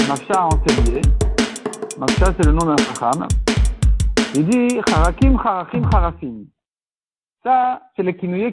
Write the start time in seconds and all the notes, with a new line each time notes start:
0.08 high bongo
0.16 closed hi-hat
0.33 closed hi-hat, high bongo
0.51 kick, closed hi-hat, high bongo
0.69 snare, closed hi-hat
0.78 kick, high bongo
0.86 closed hi-hat
0.95 high bongo
1.03 kick, closed hi-hat
1.21 kick, closed hi-hat, high bongo
1.38 snare, closed hi-hat, high bongo
1.56 closed hi-hat
1.66 high bongo
1.73 closed hi-hat
1.82 high bongo
1.91 closed hi-hat
2.08 snare, closed hi-hat, high bongo
2.17 kick
2.25 closed hi-hat, high bongo
2.43 kick, closed hi-hat
2.60 closed hi-hat
2.78 snare, closed hi-hat
2.95 closed hi-hat
3.13 closed hi-hat
3.30 kick, closed hi-hat
3.48 snare, closed hi-hat
3.57 kick
3.65 closed hi-hat
3.83 kick, closed hi-hat
4.00 kick, closed hi-hat
4.17 snare, closed hi-hat
4.35 closed hi-hat
4.52 closed hi-hat
4.70 closed hi-hat
4.87 snare, closed hi-hat
4.96 kick
5.05 closed hi-hat
5.22 kick
5.74 mid tom
5.83 floor tom
5.92 kick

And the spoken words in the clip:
Mafsha a enseigné. Mafsha, c'est le nom d'un chacham. Il dit, charakim, charachim, charafim. Ça, c'est le kinouye